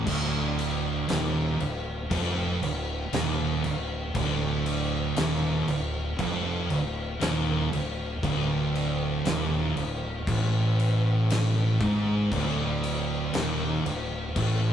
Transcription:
0.07 fingered electric bass D1, distorted electric guitar D2, kick, crash
0.59 crash
1.08 fingered electric bass D#1, distorted electric guitar D#2, snare, crash
1.59 fingered electric bass D1, distorted electric guitar D2, crash
2.10 fingered electric bass F1, distorted electric guitar F2, kick, crash
2.62 fingered electric bass D1, distorted electric guitar D2, crash
3.13 fingered electric bass D#1, distorted electric guitar D#2, snare, crash
3.64 fingered electric bass D1, distorted electric guitar D2, crash
4.14 fingered electric bass D1, distorted electric guitar D2, kick, crash
4.66 crash
5.16 fingered electric bass D#1, distorted electric guitar D#2, snare, crash
5.67 fingered electric bass D1, distorted electric guitar D2, crash
6.18 fingered electric bass F1, distorted electric guitar F2, kick, crash
6.70 fingered electric bass D1, distorted electric guitar D2, crash
7.20 fingered electric bass D#1, distorted electric guitar D#2, snare, crash
7.71 fingered electric bass D1, distorted electric guitar D2, crash
8.23 fingered electric bass D1, distorted electric guitar D2, kick, crash
8.75 crash
9.25 fingered electric bass D#1, distorted electric guitar D#2, snare, crash
9.76 fingered electric bass D1, distorted electric guitar D2, crash
10.27 fingered electric bass A1, distorted electric guitar A2, kick, crash
10.79 crash
11.30 snare, crash
11.80 fingered electric bass G#1, distorted electric guitar G#2, kick, crash
12.32 fingered electric bass D1, distorted electric guitar D2, kick, crash
12.83 crash
13.34 fingered electric bass D#1, distorted electric guitar D#2, snare, crash
13.85 fingered electric bass D1, distorted electric guitar D2, crash
14.35 fingered electric bass A1, distorted electric guitar A2, kick, crash

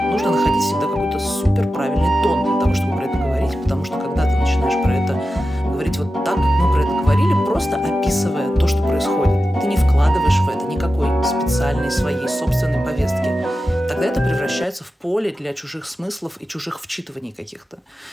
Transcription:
Already playing: upright bass D2, ney G5
0.01 hammered dulcimer G3 B3 D4 G4
0.22 hammered dulcimer G3 B3 D4 G4, ney A#5
0.46 upright bass G2
0.71 hammered dulcimer G3 B3 D4 G4, ney B5
0.95 upright bass D2, ney G5
1.25 hammered dulcimer G3 B3 D4 G4
1.45 upright bass G2
1.73 hammered dulcimer G3 B3 D4 G4
1.96 upright bass D2, ney A#5
2.21 hammered dulcimer G3 B3 D4 G4
2.44 hammered dulcimer G3 B3 D4 G4, ney B5
2.65 upright bass F#2, ney G5
2.90 hammered dulcimer F#3 A#3 C#4 F#4, ney F#5
2.97 ney G5
3.05 ney F#5
3.14 upright bass C#2, ney E5
3.41 hammered dulcimer F#3 A#3 C#4 F#4
3.65 upright bass F#2
3.91 hammered dulcimer F#3 A#3 C#4 F#4
4.15 upright bass C#2, ney F#5
4.40 hammered dulcimer F#3 A#3 C#4 F#4
4.62 hammered dulcimer F#3 A#3 C#4 F#4, ney G5
4.84 upright bass F#2, ney F#5
5.12 hammered dulcimer F#3 A#3 C#4 F#4, ney E5
5.36 upright bass C#2, ney F#5
5.64 hammered dulcimer F#3 A#3 C#4 F#4
5.86 upright bass F#2
6.14 hammered dulcimer F#3 A#3 C#4 F#4
6.30 ney B5
6.35 upright bass C#2, ney A#5
6.59 hammered dulcimer F#3 A#3 C#4, ney B5
6.64 hammered dulcimer F#4
6.82 hammered dulcimer F#3, ney A#5
6.86 hammered dulcimer A#3 C#4 F#4
7.04 upright bass G2, ney B5
7.35 hammered dulcimer G3 B3 D4 G4
7.55 upright bass D2, ney G5
7.83 hammered dulcimer G3 B3 D4 G4
8.07 upright bass G2, ney F#5
8.34 hammered dulcimer G3 B3 D4 G4
8.56 upright bass D2
8.82 hammered dulcimer G3 B3 D4 G4, ney E5
9.04 hammered dulcimer G3 B3 D4 G4, ney F#5
9.25 upright bass F#2
9.53 hammered dulcimer F#3 A#3 C#4 F#4, ney F#5
9.77 upright bass C#2
10.03 hammered dulcimer F#3 A#3 C#4 F#4, ney A#5
10.27 upright bass F#2
10.52 hammered dulcimer F#3 A#3 C#4 F#4
10.76 upright bass C#2
11.01 hammered dulcimer F#3 A#3 C#4 F#4
11.22 hammered dulcimer F#3 A#3 C#4 F#4
11.46 upright bass B1, ney B4
11.74 hammered dulcimer F#3 B3 D#4 F#4, ney C5
11.97 upright bass F#2, ney B4
12.23 hammered dulcimer F#3 B3 D#4 F#4, ney D#5
12.47 upright bass B1, ney D#5
12.74 hammered dulcimer F#3 B3 D#4 F#4
12.98 upright bass F#2, ney E5
13.22 hammered dulcimer F#3 B3 D#4 F#4, ney D#5
13.42 hammered dulcimer F#3 B3 D#4 F#4, ney B4
13.66 upright bass E2, ney B4
13.94 hammered dulcimer G3 B3 E4 G4
14.16 upright bass B1, ney C5
14.45 hammered dulcimer G3 B3 E4 G4

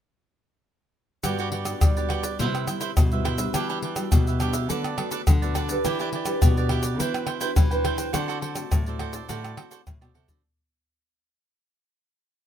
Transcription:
1.23 nylon-string guitar G2 G3 B3 D4 F#4, cavaquinho F#4 G4 B4 D5, pandeiro, tamborim, shaker, surdo
1.38 cavaquinho F#4 G4 B4 D5, pandeiro, shaker
1.52 cavaquinho F#4 G4 B4 D5, pandeiro
1.65 nylon-string guitar B3 D4 F#4, pandeiro, tamborim, shaker
1.81 nylon-string guitar D3 G3, pandeiro, tamborim, shaker, surdo
1.97 nylon-string guitar B3 D4 F#4, cavaquinho G4 B4 D5, pandeiro, shaker
2.09 cavaquinho F#4 G4 B4 D5, pandeiro, tamborim
2.23 cavaquinho G4 B4 D5, pandeiro, shaker
2.39 nylon-string guitar C3 G3 B3 E4, cavaquinho E4 B4 C5 E5, pandeiro, shaker, surdo
2.55 pandeiro, tamborim, shaker
2.67 nylon-string guitar G3 B3 E4, cavaquinho E4 B4 C5 E5, pandeiro, tamborim, shaker
2.80 cavaquinho E4 B4 C5 E5, pandeiro, shaker
2.97 nylon-string guitar G2 B2, pandeiro, tamborim, shaker, surdo
3.11 nylon-string guitar G3 B3 E4, cavaquinho B4 C5 E5, pandeiro, shaker
3.25 cavaquinho E4 B4 C5 E5, pandeiro, tamborim
3.38 nylon-string guitar G3 D4 F#4, cavaquinho B4 C5 E5, pandeiro, shaker
3.54 nylon-string guitar E3, cavaquinho D4 G4 B4 E5, pandeiro, tamborim, shaker, surdo
3.69 cavaquinho D4 G4 B4 E5, pandeiro, shaker
3.82 cavaquinho D4 G4 B4 E5, pandeiro
3.96 nylon-string guitar G3 D4 F#4, pandeiro, tamborim, shaker
4.12 nylon-string guitar B2, pandeiro, tamborim, shaker, surdo
4.27 cavaquinho G4 B4 E5, pandeiro, shaker
4.40 nylon-string guitar G3 D4 F#4, cavaquinho D4 G4 B4 E5, pandeiro, tamborim, shaker
4.53 cavaquinho G4 B4 E5, pandeiro, shaker
4.69 nylon-string guitar D3 A3 B3 F#4, cavaquinho D4 A4 B4 D5, pandeiro, shaker, surdo
4.84 pandeiro, tamborim, shaker
4.97 nylon-string guitar A3 B3 F#4, cavaquinho D4 A4 B4 D5, pandeiro, tamborim
5.11 cavaquinho D4 A4 B4 D5, pandeiro, shaker
5.27 nylon-string guitar D3, pandeiro, tamborim, shaker, surdo
5.42 nylon-string guitar A3 B3 F#4, cavaquinho A4 B4 D5, pandeiro, shaker
5.55 cavaquinho D4 A4 B4 D5, pandeiro, tamborim, shaker
5.69 nylon-string guitar D4 G4 B4, cavaquinho A4 B4 D5, pandeiro, shaker
5.85 nylon-string guitar E3, cavaquinho E4 G4 B4 D5, pandeiro, tamborim, shaker, surdo
5.99 cavaquinho E4 G4 B4 D5, pandeiro, shaker
6.13 cavaquinho E4 G4 B4 D5, pandeiro
6.26 nylon-string guitar D4 G4 B4, pandeiro, tamborim, shaker
6.42 nylon-string guitar B2, pandeiro, tamborim, shaker, surdo
6.57 nylon-string guitar D4 G4 B4, cavaquinho G4 B4 D5, pandeiro, shaker
6.69 cavaquinho E4 G4 B4 D5, pandeiro, tamborim
6.83 cavaquinho G4 B4 D5, pandeiro, shaker
6.99 nylon-string guitar E3 D4 F#4 B4, cavaquinho E4 B4 C5 G5, pandeiro, shaker, surdo
7.14 pandeiro, tamborim, shaker
7.26 cavaquinho E4 B4 C5 G5, pandeiro, tamborim
7.41 nylon-string guitar D4 F#4 B4, cavaquinho E4 B4 C5 G5, pandeiro, shaker
7.56 nylon-string guitar E3, pandeiro, tamborim, shaker, surdo
7.71 nylon-string guitar D4 F#4 B4, cavaquinho B4 C5 G5, pandeiro, shaker
7.84 cavaquinho E4 B4 C5 G5, pandeiro, tamborim
7.98 cavaquinho B4 C5 G5, pandeiro, shaker
8.13 nylon-string guitar D3 A3 C4 F#4, cavaquinho F#4 A4 C5 D5, pandeiro, tamborim, shaker, surdo
8.28 cavaquinho F#4 A4 C5 D5, pandeiro, shaker
8.42 cavaquinho A4 C5 D5, pandeiro
8.55 nylon-string guitar A3 C4 F#4, pandeiro, tamborim, shaker
8.71 nylon-string guitar A2, pandeiro, tamborim, shaker, surdo
8.86 nylon-string guitar A3 C4 F#4, cavaquinho A4 C5 D5, pandeiro, shaker
8.99 cavaquinho F#4 A4 C5 D5, pandeiro, tamborim
9.13 cavaquinho A4 C5 D5, pandeiro, shaker
9.28 nylon-string guitar A2 D3, cavaquinho F#4 A4 C5 D5, pandeiro, shaker, surdo
9.44 pandeiro, tamborim, shaker
9.56 nylon-string guitar A3 C4 F#4, cavaquinho F#4 A4 C5 D5, pandeiro, tamborim
9.71 cavaquinho F#4 A4 C5 D5, pandeiro, shaker
9.86 nylon-string guitar A2, pandeiro, tamborim, shaker, surdo
10.01 nylon-string guitar B2 A3 C4 F#4, cavaquinho A4 C5 D5, pandeiro, tamborim, shaker
10.14 nylon-string guitar C3, cavaquinho F#4 A4 C5 D5, pandeiro
10.27 nylon-string guitar D3 A3 C4 F#4, cavaquinho A4, pandeiro, shaker, surdo

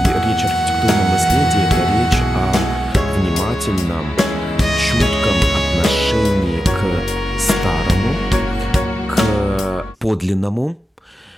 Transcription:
Already playing: violin F#5
0.04 upright bass E2, cello section F#2 E3 A#3, grand piano B2 E3 E4 F#4 G#4, string section E3 G#3 F#4, kick, closed hi-hat
0.47 closed hi-hat
0.88 grand piano B2 E4 F#4 G#4 A#4, snare, closed hi-hat
1.30 upright bass E2, closed hi-hat
1.71 grand piano B2 E4 F#4 G#4, kick, closed hi-hat
2.12 upright bass B1, grand piano B2 E4 F#4 G#4, kick, closed hi-hat
2.53 grand piano B2 E4 F#4 G#4, snare, closed hi-hat
2.94 upright bass C#2, cello section E2 C#3 G#3, string section C#3 E4, grand piano C#3 G#3 C#4 E4 G#4 C#5, violin C#5, kick, closed hi-hat
3.36 closed hi-hat
3.78 closed hi-hat
4.18 grand piano G#3 C#4 E4 G#4 C#5, snare, closed hi-hat
4.59 upright bass C#2, violin D#5, kick, closed hi-hat
5.00 grand piano G#3 C#4 E4 G#4 D#5, violin C#5, kick, closed hi-hat
5.41 upright bass C#2, grand piano G#3 C#4 E4 G#4 C#5, kick, closed hi-hat
5.82 grand piano G#3 C#4 E4 G#4 D#5, violin B4, snare, closed hi-hat
6.25 closed hi-hat
6.47 violin A#4
6.65 upright bass F#1, cello section C#2 A#2 F#3, grand piano A#3 C#4 F#4 A#4 C#5, string section A#3 F#4, kick, closed hi-hat
7.08 closed hi-hat
7.48 grand piano A#3 C#4 F#4 A#4 C#5, snare, closed hi-hat
7.90 upright bass F#1, kick, closed hi-hat
8.32 grand piano A#3 C#4 F#4 A#4 C#5, kick, closed hi-hat
8.74 upright bass C#2, grand piano A#3 C#4 F#4 A#4 C#5, kick, closed hi-hat
9.17 grand piano A#3 C#4 F#4 A#4 C#5, snare, closed hi-hat
9.59 upright bass F#1, closed hi-hat

